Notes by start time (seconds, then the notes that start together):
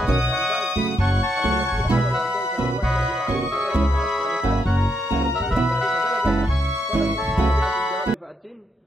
Already playing: C#5 D#5 F#5
0.03 A#1
0.07 B1 B2 D#3 C#4 F#4 D#6
0.32 F#5 C#6
0.76 F#1 C#3 F#3 A3 C#4 F#4 B5
0.98 F#1 C#5 F#5 A5 C#6
1.23 F#5 A5 C#6
1.44 C#2 C#3 F#3 A3 C#4 F#4
1.68 G#5
1.72 G#1
1.78 A1
1.85 A#1
1.89 B1 B2 E3 G#3 B3 E4 B4 E5 G#5 B5
2.14 B4 F#5
2.58 B1 B2 D#3 C#4 F#4 E5
2.81 B1 C#5 D#5 F#5 B5
3.27 F#1 B2 D#3 C#4 F#4 C#5 C#6
3.51 G#4 C#5 E5
3.73 C#2 C#3 E3 G#3 C#4 E4 B5
3.97 E5 G#5 B5
4.42 G#1 C#3 F#3 A#3 C#4 F#4 G#5
4.65 F#1 A#4 C#5 F#5 A#5
5.10 C#2 C#3 F#3 A#3 C#4 F#4 C#5
5.35 E5
5.40 G#1 F#5
5.46 A1
5.50 A#1 B4 E5
5.56 B1 B2 E3 B3 E4 F#4 B5
5.80 E5 F#5 B5
6.25 F#1 C#3 E3 G#3 C#4 E4 A5
6.47 C#2 C#5 E5 G#5 C#6
6.93 G#1 C#3 E3 G#3 C#4 E4 C#5
7.17 A4 C#5 E5
7.22 A#1
7.28 B1
7.32 C2
7.38 C#2 C#3 F#3 A3 C#4 F#4 B5
7.62 F#5 B5
8.06 C#2 B2 D#3 A3 B3 F#4 G#5